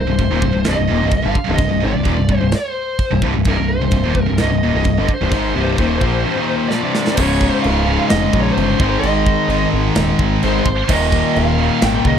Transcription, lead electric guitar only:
0.00 0.64 C5 medium
0.70 1.12 D#5 medium
1.17 1.48 F5 medium
1.55 1.84 D#5 medium
1.85 2.38 D5 medium
2.38 2.55 C5 medium
2.56 3.20 C5 medium
3.49 3.71 A#4 medium
3.68 4.22 C5 loud
4.22 4.41 A#4 loud
4.41 4.73 D#5 loud
4.75 5.07 D#5 loud
5.14 6.68 C5 medium
6.69 7.15 D5 medium
7.15 7.48 C#5 medium
7.48 7.60 C5 medium
7.62 8.07 F5 loud
8.09 8.40 D#5 loud
8.41 8.51 C#5 medium
8.52 8.87 C5 medium
8.88 8.99 C5 medium
8.99 9.67 D#5 medium
10.44 10.92 C5 medium
10.93 11.39 D#5 medium
11.35 11.83 F5 loud
11.85 12.07 G5 medium
12.07 12.18 D#5 loud

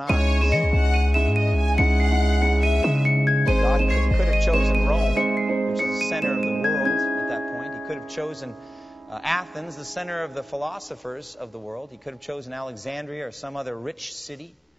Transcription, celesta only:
0.09 0.40 D#7 loud
0.41 0.49 E7 medium
0.52 0.92 C#7 medium
0.94 1.10 D#7 medium
1.14 1.31 E7 medium
1.36 1.76 D#7 medium
1.78 1.95 C#7 loud
2.00 2.39 C7 medium
2.42 2.59 C#7 medium
2.63 2.80 D#7 medium
2.83 3.00 E7 medium
3.05 3.22 C#7 medium
3.27 3.43 G#6 medium
3.48 3.78 D#7 loud
3.79 3.87 E7 medium
3.90 4.30 C7 medium
4.33 4.49 D#7 medium
4.54 4.70 E7 medium
4.75 5.14 D#7 medium
5.17 5.33 C#7 loud
5.37 5.77 C7 medium
5.79 5.96 C#7 medium
6.01 6.18 D#7 medium
6.22 6.39 E7 medium
6.43 6.60 D#7 medium
6.64 6.81 G#6 medium
6.85 8.08 G#6 medium

